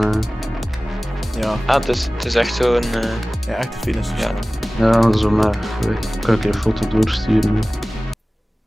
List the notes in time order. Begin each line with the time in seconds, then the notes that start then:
Already playing: D#1 F#3 D#4 F4
0.03 finger snap
0.13 kick, closed hi-hat
0.23 closed hi-hat
0.43 closed hi-hat
0.63 D#1 G#4, kick, closed hi-hat
0.73 finger snap
1.03 F#1, closed hi-hat
1.23 kick, open hi-hat
1.33 F1, closed hi-hat
1.43 snare, closed hi-hat
1.53 F1
1.73 D#1, closed hi-hat
1.83 closed hi-hat
1.94 finger snap, kick
2.03 closed hi-hat
2.13 A#1
2.23 kick, closed hi-hat
2.33 A#1, finger snap
2.43 snare
2.63 closed hi-hat
2.73 A#1
2.83 D#1, open hi-hat
2.94 finger snap, closed hi-hat
3.03 A#1, snare, closed hi-hat
3.23 finger snap
3.34 kick, closed hi-hat
3.43 closed hi-hat
3.63 closed hi-hat
3.83 D#1 F#4, kick, closed hi-hat
3.94 finger snap
4.23 F#1, closed hi-hat
4.43 kick, open hi-hat
4.53 F1, closed hi-hat
4.63 snare, closed hi-hat
4.74 F1
4.93 D#1, closed hi-hat
5.03 closed hi-hat
5.13 finger snap, kick
5.23 closed hi-hat
5.33 A#1
5.43 kick, closed hi-hat
5.53 A#1, finger snap
5.63 snare
5.83 closed hi-hat
5.93 A#1
6.03 D#1, open hi-hat
6.13 closed hi-hat
6.23 D#1, snare, closed hi-hat
6.43 finger snap
6.53 kick, closed hi-hat
6.63 closed hi-hat
6.83 closed hi-hat
7.03 D#1, kick, closed hi-hat
7.13 finger snap
7.43 F#1, closed hi-hat
7.63 kick, open hi-hat
7.73 F1, closed hi-hat
7.83 snare, closed hi-hat
7.93 F1